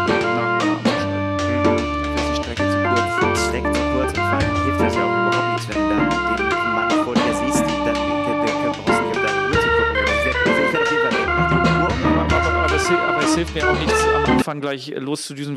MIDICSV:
0, 0, Header, 1, 5, 480
1, 0, Start_track
1, 0, Key_signature, -2, "minor"
1, 0, Tempo, 393959
1, 1216, Time_signature, 4, 2, 24, 8
1, 17571, End_track
2, 0, Start_track
2, 0, Title_t, "Tonewheel organ"
2, 0, Program_c, 0, 16
2, 127, Note_on_c, 0, 67, 71
2, 278, Note_off_c, 0, 67, 0
2, 290, Note_on_c, 0, 65, 70
2, 721, Note_off_c, 0, 65, 0
2, 762, Note_on_c, 0, 63, 69
2, 899, Note_off_c, 0, 63, 0
2, 1106, Note_on_c, 0, 62, 64
2, 2948, Note_off_c, 0, 62, 0
2, 3162, Note_on_c, 0, 62, 79
2, 3468, Note_on_c, 0, 65, 80
2, 3472, Note_off_c, 0, 62, 0
2, 3871, Note_off_c, 0, 65, 0
2, 3872, Note_on_c, 0, 66, 54
2, 3940, Note_off_c, 0, 66, 0
2, 3955, Note_on_c, 0, 67, 72
2, 4095, Note_off_c, 0, 67, 0
2, 4109, Note_on_c, 0, 65, 79
2, 4247, Note_off_c, 0, 65, 0
2, 4443, Note_on_c, 0, 62, 77
2, 4918, Note_on_c, 0, 67, 63
2, 4919, Note_off_c, 0, 62, 0
2, 4984, Note_off_c, 0, 67, 0
2, 5085, Note_on_c, 0, 65, 78
2, 5272, Note_on_c, 0, 61, 51
2, 5277, Note_off_c, 0, 65, 0
2, 5376, Note_off_c, 0, 61, 0
2, 5392, Note_on_c, 0, 62, 75
2, 5877, Note_off_c, 0, 62, 0
2, 5885, Note_on_c, 0, 67, 71
2, 5950, Note_off_c, 0, 67, 0
2, 6044, Note_on_c, 0, 65, 77
2, 6775, Note_off_c, 0, 65, 0
2, 7009, Note_on_c, 0, 63, 76
2, 7286, Note_off_c, 0, 63, 0
2, 7312, Note_on_c, 0, 65, 76
2, 7747, Note_off_c, 0, 65, 0
2, 7787, Note_on_c, 0, 67, 81
2, 7941, Note_on_c, 0, 65, 81
2, 7946, Note_off_c, 0, 67, 0
2, 8421, Note_on_c, 0, 63, 73
2, 8431, Note_off_c, 0, 65, 0
2, 8561, Note_off_c, 0, 63, 0
2, 8760, Note_on_c, 0, 62, 68
2, 10617, Note_off_c, 0, 62, 0
2, 10834, Note_on_c, 0, 65, 86
2, 10972, Note_off_c, 0, 65, 0
2, 11159, Note_on_c, 0, 67, 87
2, 11592, Note_off_c, 0, 67, 0
2, 11636, Note_on_c, 0, 70, 104
2, 12071, Note_off_c, 0, 70, 0
2, 12122, Note_on_c, 0, 72, 90
2, 12275, Note_off_c, 0, 72, 0
2, 12289, Note_on_c, 0, 74, 88
2, 12567, Note_off_c, 0, 74, 0
2, 12605, Note_on_c, 0, 71, 80
2, 12741, Note_off_c, 0, 71, 0
2, 12763, Note_on_c, 0, 72, 93
2, 13044, Note_off_c, 0, 72, 0
2, 13093, Note_on_c, 0, 70, 88
2, 13521, Note_off_c, 0, 70, 0
2, 13567, Note_on_c, 0, 67, 81
2, 13718, Note_off_c, 0, 67, 0
2, 13741, Note_on_c, 0, 65, 87
2, 14467, Note_off_c, 0, 65, 0
2, 14684, Note_on_c, 0, 63, 75
2, 14820, Note_off_c, 0, 63, 0
2, 14998, Note_on_c, 0, 65, 81
2, 15481, Note_off_c, 0, 65, 0
2, 15489, Note_on_c, 0, 67, 84
2, 15640, Note_off_c, 0, 67, 0
2, 15653, Note_on_c, 0, 65, 79
2, 16129, Note_on_c, 0, 63, 76
2, 16130, Note_off_c, 0, 65, 0
2, 16264, Note_off_c, 0, 63, 0
2, 16603, Note_on_c, 0, 66, 86
2, 16740, Note_off_c, 0, 66, 0
2, 16921, Note_on_c, 0, 69, 98
2, 17356, Note_off_c, 0, 69, 0
2, 17399, Note_on_c, 0, 72, 78
2, 17468, Note_off_c, 0, 72, 0
2, 17571, End_track
3, 0, Start_track
3, 0, Title_t, "Hollow-body jazz guitar"
3, 0, Program_c, 1, 26
3, 100, Note_on_c, 1, 55, 46
3, 101, Note_on_c, 1, 58, 49
3, 111, Note_on_c, 1, 65, 52
3, 112, Note_on_c, 1, 69, 50
3, 707, Note_off_c, 1, 55, 0
3, 708, Note_off_c, 1, 58, 0
3, 712, Note_off_c, 1, 65, 0
3, 713, Note_off_c, 1, 69, 0
3, 2002, Note_on_c, 1, 55, 55
3, 2013, Note_on_c, 1, 65, 61
3, 2014, Note_on_c, 1, 58, 64
3, 2017, Note_on_c, 1, 69, 67
3, 2154, Note_off_c, 1, 55, 0
3, 2159, Note_off_c, 1, 58, 0
3, 2159, Note_off_c, 1, 65, 0
3, 2161, Note_off_c, 1, 69, 0
3, 3914, Note_on_c, 1, 55, 50
3, 3925, Note_on_c, 1, 58, 53
3, 3928, Note_on_c, 1, 65, 52
3, 3929, Note_on_c, 1, 69, 56
3, 4532, Note_off_c, 1, 55, 0
3, 4537, Note_off_c, 1, 58, 0
3, 4539, Note_off_c, 1, 65, 0
3, 4539, Note_off_c, 1, 69, 0
3, 5842, Note_on_c, 1, 55, 47
3, 5853, Note_on_c, 1, 58, 49
3, 5857, Note_on_c, 1, 69, 48
3, 5860, Note_on_c, 1, 65, 52
3, 6456, Note_off_c, 1, 55, 0
3, 6461, Note_off_c, 1, 58, 0
3, 6463, Note_off_c, 1, 69, 0
3, 6465, Note_off_c, 1, 65, 0
3, 7281, Note_on_c, 1, 51, 47
3, 7287, Note_on_c, 1, 58, 54
3, 7293, Note_on_c, 1, 62, 51
3, 7432, Note_off_c, 1, 51, 0
3, 7435, Note_off_c, 1, 58, 0
3, 7437, Note_off_c, 1, 62, 0
3, 9194, Note_on_c, 1, 51, 52
3, 9197, Note_on_c, 1, 58, 58
3, 9204, Note_on_c, 1, 62, 66
3, 9348, Note_off_c, 1, 51, 0
3, 9350, Note_off_c, 1, 58, 0
3, 9354, Note_off_c, 1, 62, 0
3, 10809, Note_on_c, 1, 55, 60
3, 10819, Note_on_c, 1, 65, 63
3, 10822, Note_on_c, 1, 58, 63
3, 10832, Note_on_c, 1, 69, 63
3, 11096, Note_off_c, 1, 55, 0
3, 11101, Note_off_c, 1, 65, 0
3, 11103, Note_off_c, 1, 58, 0
3, 11108, Note_off_c, 1, 69, 0
3, 12736, Note_on_c, 1, 55, 57
3, 12736, Note_on_c, 1, 58, 54
3, 12744, Note_on_c, 1, 65, 52
3, 12755, Note_on_c, 1, 69, 61
3, 13021, Note_off_c, 1, 55, 0
3, 13021, Note_off_c, 1, 58, 0
3, 13025, Note_off_c, 1, 65, 0
3, 13030, Note_off_c, 1, 69, 0
3, 14665, Note_on_c, 1, 51, 48
3, 14673, Note_on_c, 1, 58, 57
3, 14676, Note_on_c, 1, 55, 51
3, 14678, Note_on_c, 1, 62, 51
3, 14946, Note_off_c, 1, 51, 0
3, 14950, Note_off_c, 1, 58, 0
3, 14951, Note_off_c, 1, 55, 0
3, 14953, Note_off_c, 1, 62, 0
3, 17384, Note_on_c, 1, 50, 56
3, 17385, Note_on_c, 1, 57, 52
3, 17394, Note_on_c, 1, 60, 59
3, 17398, Note_on_c, 1, 66, 58
3, 17528, Note_off_c, 1, 50, 0
3, 17528, Note_off_c, 1, 57, 0
3, 17533, Note_off_c, 1, 60, 0
3, 17535, Note_off_c, 1, 66, 0
3, 17571, End_track
4, 0, Start_track
4, 0, Title_t, "Tonewheel organ"
4, 0, Program_c, 2, 16
4, 87, Note_on_c, 2, 43, 33
4, 171, Note_off_c, 2, 43, 0
4, 250, Note_on_c, 2, 46, 75
4, 1164, Note_off_c, 2, 46, 0
4, 1203, Note_on_c, 2, 43, 76
4, 1655, Note_off_c, 2, 43, 0
4, 1694, Note_on_c, 2, 42, 62
4, 2140, Note_off_c, 2, 42, 0
4, 2165, Note_on_c, 2, 38, 70
4, 2916, Note_off_c, 2, 38, 0
4, 2965, Note_on_c, 2, 38, 35
4, 3048, Note_off_c, 2, 38, 0
4, 3123, Note_on_c, 2, 43, 78
4, 3722, Note_off_c, 2, 43, 0
4, 3757, Note_on_c, 2, 45, 53
4, 3913, Note_off_c, 2, 45, 0
4, 3914, Note_on_c, 2, 42, 59
4, 4071, Note_off_c, 2, 42, 0
4, 4083, Note_on_c, 2, 38, 72
4, 4998, Note_off_c, 2, 38, 0
4, 5045, Note_on_c, 2, 43, 79
4, 5494, Note_off_c, 2, 43, 0
4, 5519, Note_on_c, 2, 41, 57
4, 5971, Note_off_c, 2, 41, 0
4, 6001, Note_on_c, 2, 46, 68
4, 6918, Note_off_c, 2, 46, 0
4, 6963, Note_on_c, 2, 36, 73
4, 7879, Note_off_c, 2, 36, 0
4, 7917, Note_on_c, 2, 31, 68
4, 8836, Note_off_c, 2, 31, 0
4, 8876, Note_on_c, 2, 36, 69
4, 9796, Note_off_c, 2, 36, 0
4, 9842, Note_on_c, 2, 31, 72
4, 10760, Note_off_c, 2, 31, 0
4, 10804, Note_on_c, 2, 31, 76
4, 11557, Note_off_c, 2, 31, 0
4, 11603, Note_on_c, 2, 32, 67
4, 11759, Note_off_c, 2, 32, 0
4, 11764, Note_on_c, 2, 38, 75
4, 12681, Note_off_c, 2, 38, 0
4, 12735, Note_on_c, 2, 34, 74
4, 13648, Note_off_c, 2, 34, 0
4, 13696, Note_on_c, 2, 38, 72
4, 14609, Note_off_c, 2, 38, 0
4, 14653, Note_on_c, 2, 39, 71
4, 15568, Note_off_c, 2, 39, 0
4, 15609, Note_on_c, 2, 34, 72
4, 16209, Note_off_c, 2, 34, 0
4, 16256, Note_on_c, 2, 38, 62
4, 16406, Note_off_c, 2, 38, 0
4, 16410, Note_on_c, 2, 37, 63
4, 16563, Note_off_c, 2, 37, 0
4, 16568, Note_on_c, 2, 38, 74
4, 17486, Note_off_c, 2, 38, 0
4, 17527, Note_on_c, 2, 33, 75
4, 17571, Note_off_c, 2, 33, 0
4, 17571, End_track
5, 0, Start_track
5, 0, Title_t, "Drums"
5, 88, Note_on_c, 9, 38, 33
5, 88, Note_on_c, 9, 51, 41
5, 210, Note_off_c, 9, 38, 0
5, 210, Note_off_c, 9, 51, 0
5, 251, Note_on_c, 9, 51, 49
5, 253, Note_on_c, 9, 36, 28
5, 373, Note_off_c, 9, 51, 0
5, 375, Note_off_c, 9, 36, 0
5, 728, Note_on_c, 9, 37, 52
5, 728, Note_on_c, 9, 44, 48
5, 728, Note_on_c, 9, 51, 56
5, 850, Note_off_c, 9, 37, 0
5, 850, Note_off_c, 9, 44, 0
5, 850, Note_off_c, 9, 51, 0
5, 1038, Note_on_c, 9, 38, 61
5, 1038, Note_on_c, 9, 51, 55
5, 1160, Note_off_c, 9, 38, 0
5, 1160, Note_off_c, 9, 51, 0
5, 1687, Note_on_c, 9, 44, 49
5, 1687, Note_on_c, 9, 51, 52
5, 1809, Note_off_c, 9, 44, 0
5, 1809, Note_off_c, 9, 51, 0
5, 2001, Note_on_c, 9, 51, 41
5, 2122, Note_off_c, 9, 51, 0
5, 2164, Note_on_c, 9, 51, 57
5, 2167, Note_on_c, 9, 36, 30
5, 2286, Note_off_c, 9, 51, 0
5, 2289, Note_off_c, 9, 36, 0
5, 2483, Note_on_c, 9, 51, 36
5, 2605, Note_off_c, 9, 51, 0
5, 2644, Note_on_c, 9, 37, 51
5, 2644, Note_on_c, 9, 44, 51
5, 2644, Note_on_c, 9, 51, 60
5, 2766, Note_off_c, 9, 37, 0
5, 2766, Note_off_c, 9, 44, 0
5, 2766, Note_off_c, 9, 51, 0
5, 2959, Note_on_c, 9, 51, 37
5, 3080, Note_off_c, 9, 51, 0
5, 3127, Note_on_c, 9, 36, 29
5, 3128, Note_on_c, 9, 51, 52
5, 3249, Note_off_c, 9, 36, 0
5, 3250, Note_off_c, 9, 51, 0
5, 3608, Note_on_c, 9, 44, 47
5, 3608, Note_on_c, 9, 51, 57
5, 3730, Note_off_c, 9, 44, 0
5, 3730, Note_off_c, 9, 51, 0
5, 3912, Note_on_c, 9, 51, 43
5, 4034, Note_off_c, 9, 51, 0
5, 4077, Note_on_c, 9, 51, 48
5, 4083, Note_on_c, 9, 36, 30
5, 4199, Note_off_c, 9, 51, 0
5, 4204, Note_off_c, 9, 36, 0
5, 4563, Note_on_c, 9, 37, 52
5, 4563, Note_on_c, 9, 44, 44
5, 4563, Note_on_c, 9, 51, 58
5, 4685, Note_off_c, 9, 37, 0
5, 4685, Note_off_c, 9, 44, 0
5, 4685, Note_off_c, 9, 51, 0
5, 5045, Note_on_c, 9, 36, 30
5, 5053, Note_on_c, 9, 51, 50
5, 5167, Note_off_c, 9, 36, 0
5, 5175, Note_off_c, 9, 51, 0
5, 5362, Note_on_c, 9, 36, 73
5, 5363, Note_on_c, 9, 51, 64
5, 5484, Note_off_c, 9, 36, 0
5, 5485, Note_off_c, 9, 51, 0
5, 5534, Note_on_c, 9, 44, 46
5, 5656, Note_off_c, 9, 44, 0
5, 6005, Note_on_c, 9, 36, 29
5, 6005, Note_on_c, 9, 51, 44
5, 6126, Note_off_c, 9, 36, 0
5, 6127, Note_off_c, 9, 51, 0
5, 6482, Note_on_c, 9, 37, 53
5, 6482, Note_on_c, 9, 44, 46
5, 6482, Note_on_c, 9, 51, 58
5, 6604, Note_off_c, 9, 37, 0
5, 6604, Note_off_c, 9, 44, 0
5, 6604, Note_off_c, 9, 51, 0
5, 6791, Note_on_c, 9, 51, 37
5, 6912, Note_off_c, 9, 51, 0
5, 6965, Note_on_c, 9, 36, 30
5, 6966, Note_on_c, 9, 51, 50
5, 7086, Note_off_c, 9, 36, 0
5, 7087, Note_off_c, 9, 51, 0
5, 7442, Note_on_c, 9, 44, 42
5, 7442, Note_on_c, 9, 51, 52
5, 7564, Note_off_c, 9, 44, 0
5, 7564, Note_off_c, 9, 51, 0
5, 7765, Note_on_c, 9, 51, 41
5, 7886, Note_off_c, 9, 51, 0
5, 7923, Note_on_c, 9, 36, 29
5, 7926, Note_on_c, 9, 51, 52
5, 8045, Note_off_c, 9, 36, 0
5, 8048, Note_off_c, 9, 51, 0
5, 8402, Note_on_c, 9, 37, 56
5, 8402, Note_on_c, 9, 44, 51
5, 8402, Note_on_c, 9, 51, 51
5, 8524, Note_off_c, 9, 37, 0
5, 8524, Note_off_c, 9, 44, 0
5, 8524, Note_off_c, 9, 51, 0
5, 8716, Note_on_c, 9, 38, 69
5, 8716, Note_on_c, 9, 51, 57
5, 8838, Note_off_c, 9, 38, 0
5, 8838, Note_off_c, 9, 51, 0
5, 9359, Note_on_c, 9, 44, 51
5, 9359, Note_on_c, 9, 51, 58
5, 9481, Note_off_c, 9, 44, 0
5, 9481, Note_off_c, 9, 51, 0
5, 9684, Note_on_c, 9, 51, 61
5, 9806, Note_off_c, 9, 51, 0
5, 9845, Note_on_c, 9, 36, 30
5, 9967, Note_off_c, 9, 36, 0
5, 10318, Note_on_c, 9, 37, 51
5, 10318, Note_on_c, 9, 44, 45
5, 10318, Note_on_c, 9, 51, 55
5, 10440, Note_off_c, 9, 37, 0
5, 10440, Note_off_c, 9, 44, 0
5, 10440, Note_off_c, 9, 51, 0
5, 10640, Note_on_c, 9, 51, 38
5, 10762, Note_off_c, 9, 51, 0
5, 10804, Note_on_c, 9, 51, 51
5, 10808, Note_on_c, 9, 36, 29
5, 10926, Note_off_c, 9, 51, 0
5, 10930, Note_off_c, 9, 36, 0
5, 11129, Note_on_c, 9, 51, 44
5, 11251, Note_off_c, 9, 51, 0
5, 11296, Note_on_c, 9, 44, 49
5, 11296, Note_on_c, 9, 51, 56
5, 11418, Note_off_c, 9, 44, 0
5, 11418, Note_off_c, 9, 51, 0
5, 11608, Note_on_c, 9, 51, 65
5, 11611, Note_on_c, 9, 36, 72
5, 11730, Note_off_c, 9, 51, 0
5, 11732, Note_off_c, 9, 36, 0
5, 12263, Note_on_c, 9, 37, 53
5, 12263, Note_on_c, 9, 44, 46
5, 12263, Note_on_c, 9, 51, 61
5, 12384, Note_off_c, 9, 37, 0
5, 12384, Note_off_c, 9, 44, 0
5, 12384, Note_off_c, 9, 51, 0
5, 12571, Note_on_c, 9, 51, 40
5, 12693, Note_off_c, 9, 51, 0
5, 12738, Note_on_c, 9, 36, 31
5, 12740, Note_on_c, 9, 51, 53
5, 12860, Note_off_c, 9, 36, 0
5, 12862, Note_off_c, 9, 51, 0
5, 13222, Note_on_c, 9, 44, 52
5, 13222, Note_on_c, 9, 51, 53
5, 13344, Note_off_c, 9, 44, 0
5, 13344, Note_off_c, 9, 51, 0
5, 13534, Note_on_c, 9, 38, 36
5, 13534, Note_on_c, 9, 51, 43
5, 13655, Note_off_c, 9, 38, 0
5, 13655, Note_off_c, 9, 51, 0
5, 13857, Note_on_c, 9, 48, 48
5, 13979, Note_off_c, 9, 48, 0
5, 14025, Note_on_c, 9, 48, 70
5, 14147, Note_off_c, 9, 48, 0
5, 14180, Note_on_c, 9, 38, 47
5, 14180, Note_on_c, 9, 44, 44
5, 14302, Note_off_c, 9, 38, 0
5, 14302, Note_off_c, 9, 44, 0
5, 14493, Note_on_c, 9, 36, 67
5, 14494, Note_on_c, 9, 49, 60
5, 14615, Note_off_c, 9, 36, 0
5, 14616, Note_off_c, 9, 49, 0
5, 14657, Note_on_c, 9, 36, 31
5, 14779, Note_off_c, 9, 36, 0
5, 14974, Note_on_c, 9, 36, 71
5, 14982, Note_on_c, 9, 51, 66
5, 15095, Note_off_c, 9, 36, 0
5, 15104, Note_off_c, 9, 51, 0
5, 15133, Note_on_c, 9, 44, 50
5, 15255, Note_off_c, 9, 44, 0
5, 15450, Note_on_c, 9, 51, 64
5, 15572, Note_off_c, 9, 51, 0
5, 15613, Note_on_c, 9, 36, 28
5, 15735, Note_off_c, 9, 36, 0
5, 16097, Note_on_c, 9, 37, 55
5, 16097, Note_on_c, 9, 44, 48
5, 16097, Note_on_c, 9, 51, 56
5, 16218, Note_off_c, 9, 37, 0
5, 16218, Note_off_c, 9, 44, 0
5, 16218, Note_off_c, 9, 51, 0
5, 16415, Note_on_c, 9, 51, 39
5, 16537, Note_off_c, 9, 51, 0
5, 16570, Note_on_c, 9, 51, 53
5, 16572, Note_on_c, 9, 36, 31
5, 16692, Note_off_c, 9, 51, 0
5, 16694, Note_off_c, 9, 36, 0
5, 16727, Note_on_c, 9, 38, 28
5, 16849, Note_off_c, 9, 38, 0
5, 16890, Note_on_c, 9, 38, 39
5, 17012, Note_off_c, 9, 38, 0
5, 17048, Note_on_c, 9, 44, 46
5, 17048, Note_on_c, 9, 51, 58
5, 17169, Note_off_c, 9, 44, 0
5, 17169, Note_off_c, 9, 51, 0
5, 17366, Note_on_c, 9, 51, 42
5, 17488, Note_off_c, 9, 51, 0
5, 17527, Note_on_c, 9, 51, 55
5, 17532, Note_on_c, 9, 36, 28
5, 17571, Note_off_c, 9, 36, 0
5, 17571, Note_off_c, 9, 51, 0
5, 17571, End_track
0, 0, End_of_file